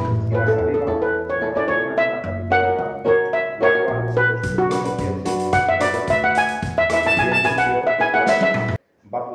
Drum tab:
HH |----------------|----------------|x-xxx-xxx-xxx-xx|x-xxx-xx--------|
SD |----------------|----------------|--r-----r-r-----|--r---------o---|
T1 |----------------|----------------|----------------|-------------o--|
T2 |----------------|----------------|----------------|--------------o-|
FT |----------------|----------------|----------------|---------------o|
BD |----------------|----------------|o---o---o---o---|o---o-----------|